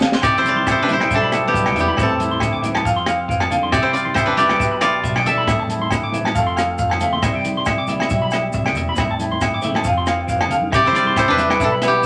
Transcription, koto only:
Already playing: C4 D4 E4 A4
0.23 G4 D5
0.38 E4 C5
0.48 F4 D5
0.71 E4 C5
0.82 D4 B4
0.91 E4 C5
1.14 D4 A4
1.48 B3 G4
1.80 B3 G4
2.01 C4 A4
3.72 G4 D5
3.82 E4 C5
3.93 F4 D5
4.14 E4 C5
4.26 D4 B4
4.37 G4 D5
4.81 F4 D5
5.26 A4 E5
10.74 G4 D5
10.86 E4 C5
10.95 F4 D5
11.17 E4 C5
11.28 D4 B4
11.61 D4 A4
11.84 B3 G4

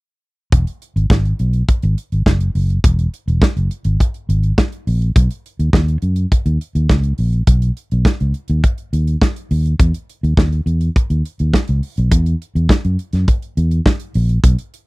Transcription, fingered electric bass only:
0.52 E1
0.96 G#1
1.10 G#1
1.40 B1
1.83 G#1
2.12 G#1
2.26 F#1
2.55 F#1
2.84 E1
3.28 E1
3.57 F#1
3.85 G#1
4.29 G#1
4.87 A#1
5.16 B1
5.59 D#2
5.73 D#2
6.03 F#2
6.46 D#2
6.75 D#2
6.90 C#2
7.19 A#1
7.47 B1
7.92 B1
8.21 C#2
8.50 D#2
8.93 D#2
9.51 D#2
9.80 E2
10.23 D#2
10.37 D#2
10.66 E2
11.10 D#2
11.40 D#2
11.69 C#2
11.98 B1
12.11 E2
12.55 E2
12.85 F#2
13.13 F#2
13.57 E2
14.15 A#1
14.44 B1

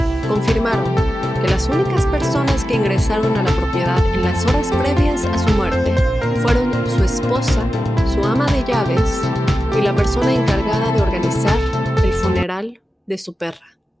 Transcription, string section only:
0.00 E3 A3 C4 G4
1.98 A4
3.98 F3
5.98 D3 A#3 F4
7.98 E3 A3 G4
9.98 A4
11.98 F3 C4 A4

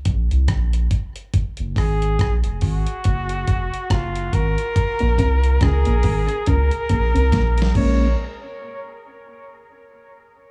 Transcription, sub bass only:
0.06 A#1
0.31 C2
0.49 A#1
1.59 F#1
1.77 G#1
2.20 A#1
2.45 F1
2.63 G#1
3.06 F#1
3.48 F1
3.91 F#1
4.34 G#1
5.02 A#1
5.19 C2
5.62 C#2
5.87 A#1
6.05 G#1
6.48 C#2
6.91 A#1
7.15 C2
7.33 A#1
7.76 A#1

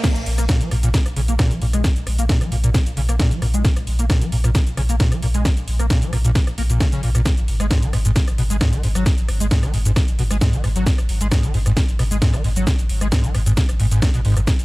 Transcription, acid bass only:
0.04 A#2
0.38 A#3
0.49 A#2
0.61 F3
0.71 A#2
0.83 A#2
0.94 B2
1.17 C#3
1.28 A#3
1.39 A#2
1.51 F3
1.62 A#2
1.74 G#3
1.84 A#2
2.19 A#3
2.29 A#2
2.41 F3
2.52 A#2
2.64 A#2
2.74 B2
2.97 C#3
3.09 A#3
3.19 A#2
3.31 F3
3.42 A#2
3.54 G#3
3.65 A#2
3.99 A#3
4.10 A#2
4.22 F3
4.32 A#2
4.44 A#2
4.55 B2
4.77 C#3
4.89 A#3
5.00 A#2
5.12 F3
5.23 A#2
5.34 G#3
5.45 A#2
5.79 A#3
5.90 A#2
6.02 F3
6.13 A#2
6.25 A#2
6.35 B2
6.58 A#3
6.70 A#2
6.80 C#3
6.92 C#3
7.03 A#2
7.15 A#2
7.26 G#2
7.60 G#3
7.71 G#2
7.83 D#3
7.93 G#2
8.05 G#2
8.16 A#2
8.38 B2
8.50 G#3
8.61 G#2
8.73 D#3
8.83 G#2
8.95 F#3
9.06 G#2
9.40 G#3
9.51 G#2
9.63 D#3
9.74 G#2
9.86 G#2
9.96 A#2
10.19 B2
10.31 G#3
10.41 G#2
10.53 D#3
10.64 G#2
10.76 F#3
10.86 G#2
11.21 G#3
11.32 G#2
11.43 D#3
11.54 G#2
11.66 G#2
11.77 A#2
11.99 B2
12.11 G#3
12.22 G#2
12.34 D#3
12.44 G#2
12.56 F#3
12.67 G#2
13.01 G#3
13.12 G#2
13.24 D#3
13.35 G#2
13.46 G#2
13.57 A#2
13.80 G#2
13.91 G#2
14.02 F#2
14.14 B2
14.25 G#2
14.37 F#2
14.47 A#2

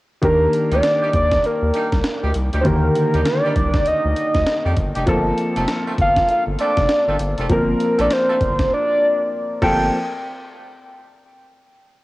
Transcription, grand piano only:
0.21 D#3 A#3 D4 G4
2.63 D3 D#3 A#3 G4
5.06 F3 A#3 C4 A4
7.49 F3 A#3 C4 A#4
9.62 F3 A#3 C4 A4

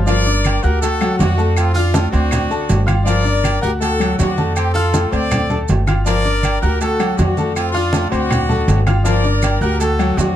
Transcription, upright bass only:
Already playing: G1
0.64 D2
1.20 F2
2.13 D2
2.70 G1
3.63 D2
4.20 F2
5.12 D2
5.69 G1
6.63 D2
7.19 F2
8.12 D2
8.68 G1
9.61 D2
10.17 F2

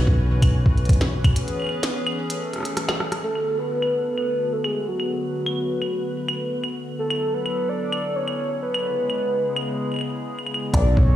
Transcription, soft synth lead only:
3.24 A4
3.59 B4
4.17 B4
4.53 A4
4.65 G#4
4.88 F#4
6.99 A4
7.34 B4
7.69 D5
8.16 C#5
8.63 B4
10.74 D5
10.97 C#5

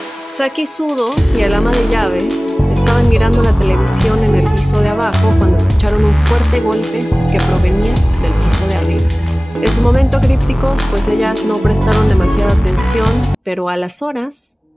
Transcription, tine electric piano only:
1.17 C#4 E4 F#4 A4
2.02 C#4 E4 F#4 A4
3.16 C#4 E4 F#4 G#4
4.29 C#4 E4 F#4 A4
5.41 C#4 E4 F#4 A4
6.55 D4 E4 G#4 B4
7.68 D4 E4 G#4 B4
8.81 D4 E4 G#4 B4
9.55 D4 E4 G#4 B4
11.08 C#4 E4 F#4 A4
12.21 C#4 E4 F#4 G#4

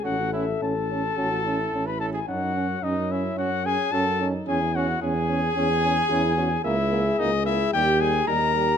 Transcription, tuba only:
0.04 A1
0.61 A1
1.17 A1
1.73 A1
2.28 F#2
2.83 F#2
3.37 F#2
3.92 F#2
4.47 E2
5.01 E2
5.55 E2
6.10 E2
6.64 C#2
7.19 C#2
7.73 D#2
8.27 D#2

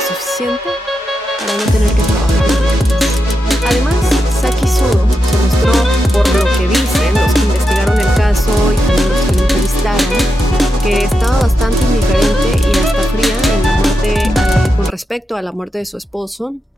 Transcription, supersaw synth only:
1.68 A3 E4 G#4 B4 C#5
2.08 A3 E4 G#4 B4 C#5
2.29 A3 E4 G#4 B4 C#5
2.40 A3 E4 G#4 B4 C#5
2.80 A3 E4 G#4 B4 E5
3.71 A3 E4 G#4 B4 C#5
3.91 A3 E4 G#4 B4 C#5
4.02 A3 E4 G#4 B4 C#5
4.83 A3 E4 G#4 B4 C#5
4.92 B3 F#4 A4 C5 D#5
5.33 B3 F#4 A4 C5 D#5
5.53 B3 F#4 A4 C5 D#5
5.64 B3 F#4 A4 C5 D#5
6.05 B3 F#4 A4 C5 F#5
6.95 B3 F#4 A4 C5 D#5
7.15 B3 F#4 A4 C5 D#5
7.26 B3 F#4 A4 C5 D#5
8.07 B3 F#4 A4 C5 D#5
8.16 E3 B3 D4 F#4 G#4 C#5
8.57 E3 B3 D4 F#4 G#4 C#5
8.77 E3 B3 D4 F#4 G#4 C#5
8.89 E3 B3 D4 F#4 G#4 C#5
9.29 E3 B3 D4 F#4 G#4 D5
10.19 E3 B3 D4 F#4 G#4 C#5
10.39 E3 B3 D4 F#4 G#4 B4
10.50 E3 B3 D4 F#4 G#4 C#5
11.32 D3 D4 E4 F#4 C#5
11.41 D3 D4 E4 F#4 C#5
11.81 D3 D4 E4 F#4 C#5
12.02 D3 D4 E4 F#4 C#5
12.13 D3 D4 E4 F#4 C#5
12.53 D3 D4 E4 F#4 D5
13.43 D3 D4 E4 F#4 C#5
13.64 D3 D4 E4 F#4 B4
13.75 D3 D4 E4 F#4 C#5
14.56 D3 D4 E4 F#4 C#5
14.65 A3 E4 G#4 B4 C#5

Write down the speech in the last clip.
suficiente para no tener que trabajar nunca más. Además, Saki Sudo se mostró, por lo que dicen los que investigaron el caso y también los que le entrevistaron, que estaba bastante indiferente y hasta fría en la muerte con respecto a la muerte de su esposo.